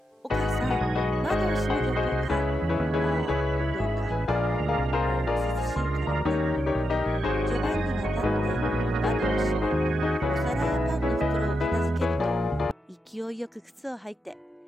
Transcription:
0.30 G#1 G#2 G#3 D#4 F#4 G#4 B4 D#5
0.61 A#1 A#4 D#5
0.70 F#4 G#4 B4 F#5
0.79 B1 D#5 G#5
0.95 F#4 G#4 B4 D#5
1.12 C#5 F#5
1.29 G#1 G#2 G#3 D#4 F#4 G#4 C5 D#5
1.70 F#4 G#4 C5 F#5
1.80 B1
1.96 F#4 G#4 C5 D#5
2.12 C2
2.29 C#2 C#3 G#3 C#4 E4 G#4 B4 C#5
2.62 E2
2.69 E4 G#4 B4 C#5
2.80 D#2
2.93 E4 G#4 B4 C#5
3.28 C#2 E4 G#4 B4 C#5
3.60 E4 C#5
3.78 G#1 G#4 E5
4.10 A1 B4 G#5
4.28 A#1 A#2 G#3 D4 F4 G#4 A4 A#4 D5
4.35 A#4
4.59 D2
4.68 F4 G#4 A#4 F5
4.78 C2
4.93 F4 G#4 A#4 C5
5.27 A#1 F4 G#4 A#4 D5
5.58 C5 G#5
5.76 C#2 C6
6.07 D2 D5 A#5
6.25 D#2 D#3 G3 C#4 D#4 G4 A#4 C#5
6.56 C#2 C#4 G4
6.66 D#4 G4 A#4 C#5
6.75 B1 D#4 A#4
6.90 D#4 G4 A#4 D#5
7.05 A#1 G4 C#5
7.23 G#1 G#2 F#3 C4 D#4 F#4 G#4 C5
7.55 F#5
7.63 D#4 F#4 G#4 C5
7.73 F#1 C5 D#5 G#5
8.04 G1 F#4 C#5 D#5
8.21 G#1 G#2 F#3 A#3 B3 D#4 F#4 G#4 B4
8.55 B1
8.62 D#4 F#4 G#4 B4
8.72 A#1
9.03 D#4 F#4 G#4 A#4
9.20 G#1 G#2 F#3 A#3 C4 D#4 F#4 G#4 C5
9.62 D#4 F#4 G#4 C5
9.69 D#2 C4 D#4 G#4
10.02 D#4 F#4 G#4 D#5
10.20 C#2 C#3 E3 B3 D#4 E4 F#4 G#4 B4 C#5
10.53 A#1
10.62 E4 G#4 B4 E5
10.72 B1
11.01 G#3 B3 E4 G#4 B4 C#5
11.21 C#2 E4 G#4 B4 D#5
11.61 E4 G#4 B4 E5
11.71 E2
12.01 E4 G#4 B4 C#5
12.20 A#1 A#2 F4 G#4 A#4 D5
12.52 D2
12.59 F4 G#4 A#4 D5

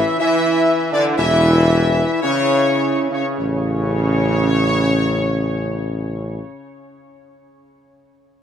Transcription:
Already playing: E3 E4 E5
0.19 E3 E4 E5
0.93 D3 D4 D5
1.17 E1 E3 E4 E5
2.22 C#3 C#4 C#5
3.10 C#3 C#4 C#5
3.39 A1 C#3 C#4 C#5

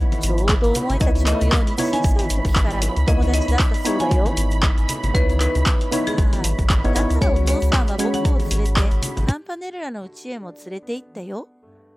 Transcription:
Already playing: B3 D#4 E4 C#5 F#5 B5
0.12 closed hi-hat, high conga, shaker
0.23 G#1, open hi-hat, shaker
0.38 closed hi-hat, shaker
0.49 kick, clap, closed hi-hat, shaker
0.64 G#1, closed hi-hat, shaker
0.75 open hi-hat, low conga, shaker
0.90 G#1, closed hi-hat, low conga, shaker
1.00 C#2 B3 D#4 E4 C#5 D#5, kick, closed hi-hat, shaker
1.15 closed hi-hat, high conga, shaker
1.26 D#5, clap, open hi-hat, high bongo, shaker
1.41 C#2, closed hi-hat, low conga, shaker
1.52 kick, clap, closed hi-hat, shaker
1.67 closed hi-hat, shaker
1.78 B3 D#4 E4 C#5, open hi-hat, low conga, shaker
1.93 G#5, closed hi-hat, high conga, shaker
2.04 G#1, kick, closed hi-hat, shaker
2.19 open hi-hat, high conga, shaker
2.30 G#1, open hi-hat, shaker
2.45 G#1, kick, closed hi-hat, high bongo, shaker
2.56 kick, clap, closed hi-hat, shaker
2.71 closed hi-hat, shaker
2.82 open hi-hat, high bongo, shaker
2.96 C#2, closed hi-hat, shaker
3.07 C#2 B3 D#4 E4 C#5 D#5, kick, closed hi-hat, shaker
3.22 closed hi-hat, high conga, shaker
3.33 D#5, open hi-hat, high bongo, shaker
3.48 C#2, closed hi-hat, shaker
3.59 kick, clap, closed hi-hat, shaker
3.74 closed hi-hat, shaker
3.85 B3 D#4 E4 C#5, open hi-hat, shaker
3.99 G#5, closed hi-hat, high conga, shaker
4.11 kick, closed hi-hat, shaker
4.25 closed hi-hat, high conga, shaker
4.37 G#1, open hi-hat, shaker
4.51 closed hi-hat, shaker
4.63 kick, clap, closed hi-hat, shaker
4.78 G#1, closed hi-hat, shaker
4.89 open hi-hat, low conga, shaker
5.03 G#1, closed hi-hat, low conga, shaker
5.14 C#2 B3 D#4 E4 B4 C#5, kick, closed hi-hat, shaker
5.29 closed hi-hat, high conga, shaker
5.40 B4, clap, open hi-hat, high bongo, shaker
5.55 C#2, closed hi-hat, low conga, shaker
5.66 kick, clap, closed hi-hat, shaker
5.80 closed hi-hat, shaker
5.91 B3 D#4 E4 C#5, open hi-hat, low conga, shaker
6.07 G#4, closed hi-hat, high conga, shaker
6.18 G#1, kick, closed hi-hat, shaker
6.33 open hi-hat, high conga, shaker
6.44 G#1, open hi-hat, shaker
6.59 G#1, kick, closed hi-hat, high bongo, shaker
6.70 kick, clap, closed hi-hat, shaker
6.84 G#1 B3 D#4 E4 C#5, closed hi-hat, shaker
6.95 G#1 B3 D#4 E4 C#5, open hi-hat, high bongo, shaker
7.10 C#2, closed hi-hat, shaker
7.21 C#2 G#3 C#4 F#4 C#5, kick, closed hi-hat, shaker
7.36 closed hi-hat, high conga, shaker
7.47 C#5, open hi-hat, high bongo, shaker
7.62 C#2, closed hi-hat, shaker
7.73 kick, clap, closed hi-hat, shaker
7.87 closed hi-hat, shaker
7.98 G#3 C#4 F#4 C#5, open hi-hat, shaker
8.14 F#5, closed hi-hat, high conga, shaker
8.25 kick, closed hi-hat, shaker
8.39 closed hi-hat, high conga, shaker
8.51 G#1, open hi-hat, shaker
8.65 closed hi-hat, shaker
8.76 kick, clap, closed hi-hat, shaker
8.91 G#1, closed hi-hat, shaker
9.02 open hi-hat, low conga, shaker
9.17 G#1, closed hi-hat, low conga, shaker
9.28 C#2, kick, closed hi-hat, shaker

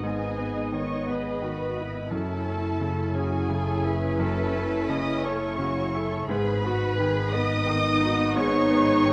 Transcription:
Already playing: G#1 B3 D#4 D#5
0.03 G#2 G#4 G#5
0.38 B3
0.72 D#3 C#5 C#6
1.07 B3 G#4 B4 B5
1.42 D#3 F#4
1.77 E4 D#5
2.11 F#1 F#2 C#4 E4 A4 A5
2.46 C#4
2.80 C#3
3.15 C#4 F#4 G#4 G#5
3.50 C#3 A4
3.85 E4 B4
4.19 F#2 A4 A5
4.56 C#4
4.89 C#3 D#5 D#6
5.24 C#4 A4 C#5 C#6
5.59 C#3 F#4
5.94 E4 A4
6.28 G#1 G#2 B3 D#4 G#4 B4 B5
6.64 B3 F#4
6.99 D#3 G#4
7.32 B3 B4 D#5 D#6
7.67 D#3 D#4
8.01 D#4 F#4
8.36 G#2 G#4 C#5 C#6
8.70 B3
9.06 D#3

